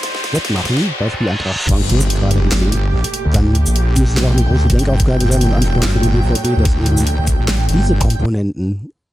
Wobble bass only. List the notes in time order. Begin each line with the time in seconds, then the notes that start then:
1.69 G1
1.90 G1
2.33 F#1
2.52 G1
2.72 G1
2.93 A#1
3.25 D2
3.66 A#1
4.49 D2
4.70 G1
5.00 G1
5.21 G1
5.83 G1
6.03 G1
6.24 A#1
6.56 D2
6.97 D2
7.18 D2
7.39 A1
7.48 A1
7.69 G1
8.22 D2